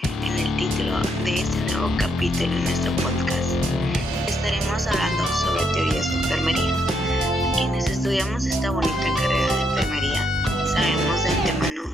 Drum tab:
CC |------------|------------|x-----------|------------|
HH |x-x-x-x-x-x-|x-x-x-x-x-x-|--x-x-x-x-x-|x-x-x-x-x-x-|
SD |------o-----|------o-----|------o-----|------o-----|
BD |o-----------|o-----------|o-----------|o-----------|

CC |------------|------------|
HH |x-x-x-x-x-x-|x-x-x-------|
SD |------o-----|------oo-ooo|
BD |o-----------|o---o-------|